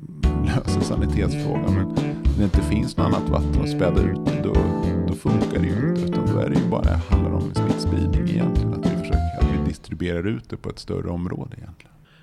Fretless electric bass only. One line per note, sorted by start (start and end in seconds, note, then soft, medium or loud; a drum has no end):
0.24 0.49 D2 loud
0.67 0.80 F#2 medium
0.81 muted fretless electric bass stroke soft
0.97 1.27 D2 medium
1.25 1.63 D3 medium
1.67 1.81 F#2 medium
1.82 muted fretless electric bass stroke soft
1.96 2.10 D3 medium
2.12 muted fretless electric bass stroke soft
2.25 2.38 C#2 medium
2.54 2.79 D2 loud
2.97 3.10 F#2 medium
3.11 muted fretless electric bass stroke soft
3.27 3.56 D2 medium
3.54 3.92 D3 medium
3.97 4.11 F#2 medium
4.12 muted fretless electric bass stroke soft
4.26 4.39 D3 medium
4.41 muted fretless electric bass stroke soft
4.55 4.68 F2 medium
4.83 5.08 F2 loud
5.26 5.39 A2 medium
5.40 muted fretless electric bass stroke soft
5.56 5.84 F2 medium
5.84 6.22 F3 medium
6.26 6.40 A2 medium
6.41 muted fretless electric bass stroke soft
6.55 6.68 F3 medium
6.70 muted fretless electric bass stroke soft
6.84 6.97 E2 medium
7.12 7.38 F2 loud
7.56 7.68 A2 medium
7.70 muted fretless electric bass stroke soft
7.85 8.15 F2 medium
8.13 8.51 F3 medium
8.56 8.69 A2 medium
8.71 muted fretless electric bass stroke soft
8.84 8.98 F3 medium
8.99 muted fretless electric bass stroke soft
9.13 9.26 E2 medium
9.41 9.68 D2 medium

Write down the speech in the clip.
löser sanitetsfrågan. Men när det inte finns något annat vatten att späda ut i, då, då funkar det ju inte. Utan då är det ju bara handlar om smittspridning egentligen. Att vi, försöker, att vi distribuerar ut det på ett större område egentligen.